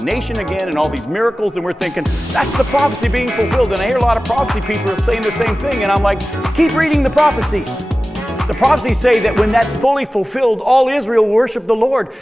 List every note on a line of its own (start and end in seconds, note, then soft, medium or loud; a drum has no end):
0.00 2.07 F#5 medium
0.00 2.07 D#6 medium
0.10 0.40 A1 medium
0.10 0.20 A3 medium
0.10 0.20 B3 medium
0.10 0.20 C#4 medium
0.10 0.20 E4 medium
0.10 0.21 G#4 medium
0.10 closed hi-hat medium
0.10 tambourine soft
0.10 shaker soft
0.23 closed hi-hat soft
0.23 tambourine soft
0.34 0.50 C#3 medium
0.34 0.50 C#4 medium
0.34 0.47 G#4 loud
0.34 0.48 A4 medium
0.34 0.48 C#5 loud
0.34 closed hi-hat medium
0.34 shaker medium
0.47 0.55 E2 medium
0.47 0.81 A3 medium
0.47 0.81 B3 medium
0.47 0.81 C#4 medium
0.47 0.81 E4 medium
0.47 0.81 G#5 medium
0.47 closed hi-hat medium
0.47 shaker soft
0.59 muted clean electric guitar stroke soft
0.59 closed hi-hat medium
0.59 shaker soft
0.72 closed hi-hat soft
0.72 tambourine soft
0.72 high conga medium
0.83 0.99 C#2 medium
0.83 0.90 A3 medium
0.83 0.90 B3 medium
0.83 0.90 C#4 medium
0.83 0.90 E4 medium
0.83 0.90 G#4 medium
0.83 0.95 C#5 medium
0.83 closed hi-hat medium
0.83 shaker medium
0.96 muted clean electric guitar stroke soft
0.96 closed hi-hat medium
0.96 shaker soft
1.08 1.53 E5 medium
1.56 1.79 E5 medium
1.81 2.04 G#5 medium
1.81 snare medium
2.05 2.35 E2 loud
2.05 2.15 G#3 medium
2.05 2.15 B3 medium
2.05 2.16 D#4 medium
2.05 2.16 E4 medium
2.05 9.85 F#4 medium
2.05 2.16 F#4 medium
2.05 9.85 G#5 medium
2.05 kick loud
2.05 closed hi-hat loud
2.05 crash loud
2.05 tambourine medium
2.05 downlifter medium
2.05 shaker soft
2.18 closed hi-hat soft
2.18 tambourine soft
2.29 muted clean electric guitar stroke loud
2.29 open hi-hat loud
2.29 tambourine loud
2.29 high conga medium
2.29 shaker medium
2.42 2.50 B1 loud
2.42 2.76 G#3 medium
2.42 2.76 B3 medium
2.42 2.76 D#4 medium
2.42 2.76 E4 medium
2.42 2.76 F#4 medium
2.42 muted clean electric guitar stroke soft
2.42 closed hi-hat soft
2.42 tambourine soft
2.42 shaker soft
2.54 kick loud
2.54 clap loud
2.54 closed hi-hat loud
2.54 tambourine medium
2.54 shaker soft
2.67 2.85 E4 medium
2.67 2.85 F#4 medium
2.67 2.85 G#4 medium
2.67 2.85 D#5 medium
2.67 closed hi-hat soft
2.67 high conga medium
2.78 2.94 G#2 medium
2.78 2.85 G#3 medium
2.78 2.85 B3 medium
2.78 2.85 D#4 medium
2.78 2.85 E4 medium
2.78 2.85 F#4 medium
2.78 cross-stick medium
2.78 open hi-hat loud
2.78 tambourine medium
2.78 shaker medium
2.91 closed hi-hat soft
2.91 tambourine soft
2.91 shaker soft
3.03 3.11 E2 loud
3.03 muted clean electric guitar stroke soft
3.03 kick loud
3.03 closed hi-hat loud
3.03 tambourine soft
3.03 shaker soft
3.15 3.23 E2 loud
3.15 3.49 G#3 medium
3.15 3.49 B3 medium
3.15 3.49 E4 medium
3.15 3.49 F#4 medium
3.15 muted clean electric guitar stroke medium
3.15 closed hi-hat soft
3.15 tambourine soft
3.15 high conga medium
3.27 3.43 E3 medium
3.27 3.76 E4 loud
3.27 3.43 E4 medium
3.27 3.76 F#4 loud
3.27 3.76 G#4 loud
3.27 3.76 D#5 loud
3.27 open hi-hat loud
3.27 tambourine medium
3.27 shaker medium
3.40 3.66 E2 medium
3.40 closed hi-hat soft
3.40 tambourine soft
3.40 shaker soft
3.51 3.73 G#3 loud
3.51 3.73 B3 medium
3.51 3.73 D#4 medium
3.51 3.74 E4 medium
3.51 3.74 F#4 loud
3.51 kick loud
3.51 clap loud
3.51 closed hi-hat medium
3.51 tambourine medium
3.51 high conga medium
3.51 shaker soft
3.65 3.72 B1 medium
3.65 closed hi-hat soft
3.76 3.84 E1 loud
3.76 3.86 G#3 medium
3.76 3.86 B3 medium
3.76 3.86 D#4 medium
3.76 3.86 E4 medium
3.76 3.87 F#4 loud
3.76 open hi-hat loud
3.76 tambourine medium
3.76 shaker medium
3.89 closed hi-hat soft
3.89 tambourine soft
3.89 high conga medium
3.89 shaker soft
4.00 4.30 E2 loud
4.00 4.10 G#3 medium
4.00 4.11 B3 medium
4.00 4.11 D#4 medium
4.00 4.11 E4 medium
4.00 4.11 F#4 medium
4.00 kick loud
4.00 closed hi-hat medium
4.00 tambourine medium
4.00 shaker soft
4.14 open hi-hat medium
4.14 tambourine soft
4.25 muted clean electric guitar stroke loud
4.25 open hi-hat loud
4.25 tambourine medium
4.25 high conga medium
4.25 shaker medium
4.38 4.45 B1 loud
4.38 4.71 G#3 medium
4.38 4.71 B3 medium
4.38 4.71 D#4 medium
4.38 4.71 E4 medium
4.38 4.71 F#4 medium
4.38 closed hi-hat soft
4.38 tambourine soft
4.38 shaker soft
4.49 kick loud
4.49 clap loud
4.49 closed hi-hat medium
4.49 tambourine medium
4.49 shaker soft
4.62 4.80 E4 medium
4.62 4.80 F#4 medium
4.62 4.80 G#4 medium
4.62 4.80 D#5 loud
4.62 closed hi-hat soft
4.62 tambourine soft
4.62 high conga medium
4.73 4.89 G#2 medium
4.73 4.80 G#3 medium
4.73 4.80 B3 medium
4.73 4.80 D#4 medium
4.73 4.80 E4 medium
4.73 4.80 F#4 medium
4.73 open hi-hat loud
4.73 tambourine loud
4.73 shaker medium
4.87 5.55 F#3 medium
4.87 5.55 F#4 loud
4.87 closed hi-hat soft
4.87 tambourine soft
4.87 shaker soft
4.98 5.06 B1 medium
4.98 kick loud
4.98 closed hi-hat loud
4.98 tambourine medium
4.98 shaker soft
5.11 5.44 G#3 medium
5.11 5.44 B3 medium
5.11 5.44 E4 medium
5.11 5.44 F#4 medium
5.11 5.44 D#5 medium
5.11 muted clean electric guitar stroke medium
5.11 closed hi-hat soft
5.11 tambourine soft
5.11 high conga loud
5.22 5.71 E4 loud
5.22 5.70 F#4 loud
5.22 5.71 G#4 loud
5.22 5.46 D#5 loud
5.22 5.45 G#5 medium
5.22 open hi-hat loud
5.22 tambourine loud
5.22 shaker medium
5.35 5.43 E2 loud
5.35 closed hi-hat soft
5.35 tambourine soft
5.35 shaker soft
5.47 5.68 G#3 loud
5.47 5.69 B3 medium
5.47 5.69 D#4 medium
5.47 5.69 E4 medium
5.47 5.69 F#4 loud
5.47 kick loud
5.47 clap loud
5.47 closed hi-hat medium
5.47 tambourine soft
5.47 high conga medium
5.47 shaker soft
5.60 5.67 E2 loud
5.60 closed hi-hat soft
5.71 5.79 B1 loud
5.71 5.81 A3 medium
5.71 5.81 B3 medium
5.71 5.81 C#4 medium
5.71 6.11 D#4 loud
5.71 5.82 D#4 medium
5.71 6.11 F#4 medium
5.71 5.82 F#4 loud
5.71 6.11 A4 medium
5.71 6.11 B4 loud
5.71 open hi-hat loud
5.71 tambourine medium
5.71 shaker medium
5.84 closed hi-hat soft
5.84 tambourine soft
5.84 high conga medium
5.84 shaker soft
5.96 6.25 B1 loud
5.96 6.06 A3 medium
5.96 6.06 B3 medium
5.96 6.06 C#4 medium
5.96 6.06 D#4 medium
5.96 6.06 F#4 medium
5.96 kick loud
5.96 closed hi-hat medium
5.96 tambourine soft
5.96 shaker soft
6.08 closed hi-hat soft
6.08 tambourine soft
6.20 muted clean electric guitar stroke loud
6.20 open hi-hat loud
6.20 tambourine medium
6.20 high conga loud
6.20 shaker medium
6.33 6.40 F#2 loud
6.33 6.66 A3 medium
6.33 6.66 B3 medium
6.33 6.66 C#4 medium
6.33 6.66 D#4 medium
6.33 6.66 F#4 medium
6.33 muted clean electric guitar stroke soft
6.33 closed hi-hat soft
6.33 tambourine soft
6.33 shaker soft
6.45 kick loud
6.45 clap loud
6.45 closed hi-hat medium
6.45 tambourine medium
6.45 shaker soft
6.57 6.75 D#4 loud
6.57 6.75 F#4 medium
6.57 6.76 A4 medium
6.57 6.76 C#5 medium
6.57 closed hi-hat soft
6.57 high conga medium
6.68 6.84 D#2 medium
6.68 6.75 A3 medium
6.68 6.75 B3 medium
6.68 6.75 C#4 medium
6.68 6.75 D#4 medium
6.68 6.75 F#4 medium
6.68 cross-stick medium
6.68 open hi-hat loud
6.68 tambourine medium
6.68 shaker medium
6.81 closed hi-hat soft
6.81 tambourine soft
6.81 shaker soft
6.93 7.01 B1 loud
6.93 muted clean electric guitar stroke soft
6.93 kick loud
6.93 closed hi-hat medium
6.93 tambourine soft
6.93 shaker soft
7.06 7.13 B1 loud
7.06 7.39 A3 medium
7.06 7.39 B3 medium
7.06 7.39 C#4 medium
7.06 7.39 D#4 medium
7.06 7.40 F#4 medium
7.06 muted clean electric guitar stroke medium
7.06 closed hi-hat soft
7.06 tambourine soft
7.06 high conga loud
7.17 7.33 D#3 medium
7.17 7.66 D#4 loud
7.17 7.33 D#4 medium
7.17 7.66 F#4 medium
7.17 7.66 A4 loud
7.17 7.67 B4 loud
7.17 open hi-hat loud
7.17 tambourine medium
7.17 shaker medium
7.31 7.56 B1 medium
7.31 closed hi-hat soft
7.31 tambourine soft
7.31 shaker soft
7.42 7.64 A3 loud
7.42 7.64 C#4 medium
7.42 7.64 D#4 medium
7.42 7.64 F#4 loud
7.42 kick loud
7.42 clap loud
7.42 closed hi-hat medium
7.42 tambourine medium
7.42 high conga medium
7.42 shaker soft
7.55 7.62 A2 medium
7.55 closed hi-hat soft
7.66 7.74 B2 loud
7.66 7.76 A3 medium
7.66 7.76 B3 medium
7.66 7.76 C#4 medium
7.66 7.77 D#4 medium
7.66 7.77 F#4 loud
7.66 open hi-hat loud
7.66 tambourine loud
7.66 shaker medium
7.79 closed hi-hat soft
7.79 tambourine soft
7.79 high conga loud
7.79 shaker soft
7.91 8.20 A1 loud
7.91 8.01 A3 medium
7.91 8.01 B3 medium
7.91 8.01 C#4 medium
7.91 8.01 E4 medium
7.91 8.01 G#4 medium
7.91 kick loud
7.91 closed hi-hat medium
7.91 tambourine soft
7.91 shaker soft
8.03 open hi-hat medium
8.03 tambourine soft
8.15 8.30 C#3 medium
8.15 8.30 C#4 medium
8.15 muted clean electric guitar stroke loud
8.15 open hi-hat loud
8.15 tambourine medium
8.15 high conga loud
8.15 shaker medium
8.28 8.35 E2 loud
8.28 8.61 A3 medium
8.28 8.61 B3 medium
8.28 8.61 C#4 medium
8.28 8.61 E4 medium
8.28 8.61 G#5 medium
8.28 closed hi-hat soft
8.28 tambourine soft
8.28 shaker soft
8.40 kick loud
8.40 clap loud
8.40 closed hi-hat medium
8.40 tambourine medium
8.40 shaker soft
8.52 8.70 E4 medium
8.52 8.70 G#4 medium
8.52 8.70 A4 medium
8.52 8.71 E5 medium
8.52 closed hi-hat soft
8.52 tambourine soft
8.52 high conga medium
8.64 8.80 C#2 medium
8.64 8.70 A3 medium
8.64 8.70 B3 medium
8.64 8.70 C#4 medium
8.64 8.70 E4 medium
8.64 8.70 G#4 medium
8.64 open hi-hat loud
8.64 tambourine medium
8.64 shaker medium
8.77 closed hi-hat soft
8.77 tambourine soft
8.77 shaker soft
8.88 8.96 E2 medium
8.88 kick loud
8.88 closed hi-hat medium
8.88 tambourine medium
8.88 shaker soft
9.01 9.34 A3 medium
9.01 9.34 B3 medium
9.01 9.34 C#4 medium
9.01 9.35 E4 medium
9.01 9.35 G#5 medium
9.01 muted clean electric guitar stroke medium
9.01 closed hi-hat soft
9.01 tambourine soft
9.01 high conga loud
9.13 9.62 E4 loud
9.13 9.62 G#4 loud
9.13 9.62 A4 loud
9.13 9.62 C#5 loud
9.13 open hi-hat loud
9.13 tambourine medium
9.13 shaker medium
9.26 9.33 A1 loud
9.26 closed hi-hat soft
9.26 tambourine soft
9.26 shaker soft
9.37 9.52 E2 loud
9.37 9.74 E3 medium
9.37 9.74 E4 loud
9.37 kick loud
9.37 clap loud
9.37 closed hi-hat medium
9.37 tambourine medium
9.37 high conga medium
9.37 shaker soft
9.50 9.57 A2 loud
9.50 9.59 A3 medium
9.50 9.59 B3 medium
9.50 9.59 C#4 medium
9.50 9.59 E4 medium
9.50 9.59 G#4 medium
9.50 closed hi-hat soft
9.61 9.77 C#2 loud
9.61 9.83 A3 medium
9.61 9.83 B3 medium
9.61 9.83 C#4 medium
9.61 9.83 E4 medium
9.61 9.84 G#4 loud
9.61 open hi-hat loud
9.61 tambourine medium
9.61 shaker medium
9.75 closed hi-hat soft
9.75 tambourine soft
9.75 high conga loud
9.75 shaker soft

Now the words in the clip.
nation again and all these miracles. And we're thinking, that's the prophecy being fulfilled. And I hear a lot of prophecy people saying the same thing. And I'm like, keep reading the prophecies. The prophecies say that when that's fully fulfilled, all Israel will worship the Lord.